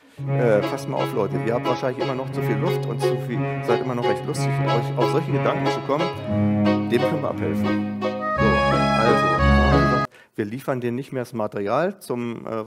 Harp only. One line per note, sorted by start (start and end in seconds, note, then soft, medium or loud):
0.17 2.14 C#3 soft
0.17 2.33 C#4 soft
0.22 2.31 E4 soft
0.22 2.28 G#4 soft
2.16 4.16 C#3 soft
2.20 4.29 C4 soft
2.25 4.31 F#4 soft
2.29 4.29 G#4 soft
4.17 6.24 C#3 soft
4.22 6.26 C#4 soft
4.26 6.28 E4 soft
4.31 8.21 G#4 soft
6.13 8.30 G#2 soft
6.17 8.32 C4 soft
6.22 8.34 D#4 soft
6.26 8.37 F#4 soft
8.39 9.39 C#3 soft
8.55 9.55 G#3 soft
8.72 9.73 C#4 soft
8.90 9.22 E4 soft
9.24 9.89 E4 soft
9.40 10.05 C#3 soft
9.56 10.05 G#3 soft
9.74 10.05 C#4 soft
9.91 10.05 E4 soft